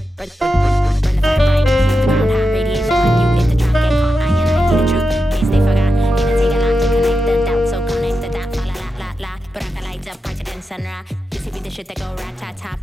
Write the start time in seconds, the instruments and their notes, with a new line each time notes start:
0.41 tenor saxophone F4
0.54 upright bass G1
1.23 tenor saxophone D#4, alto saxophone D#5
1.37 upright bass F#1, tenor saxophone D4, alto saxophone D5
1.64 tenor saxophone C4, alto saxophone C5
1.79 upright bass G1
2.06 grand piano D#3 G#3 D4 G4 C5, tenor saxophone C4, alto saxophone C5
2.20 tenor saxophone A3, alto saxophone A4
2.89 tenor saxophone F4, alto saxophone F5
3.03 upright bass A#1, grand piano D#3 G#3 D4 G4 A#4
3.74 tenor saxophone D#4, alto saxophone D#5
3.87 tenor saxophone D4, alto saxophone D5
4.15 tenor saxophone D#4, alto saxophone D#5
4.29 upright bass F1
4.56 tenor saxophone F4, alto saxophone F5
4.71 grand piano F3 A#3 D#4 G#4 C5, tenor saxophone D#4, alto saxophone D#5
5.42 grand piano G2
5.48 grand piano G3
5.52 upright bass G1, tenor saxophone A#3, grand piano D4, alto saxophone A#4
5.60 grand piano A#4
5.67 grand piano D5
5.96 grand piano F5
6.03 grand piano A#5
6.12 grand piano D6
6.20 grand piano G6
6.31 grand piano C7
6.41 grand piano F7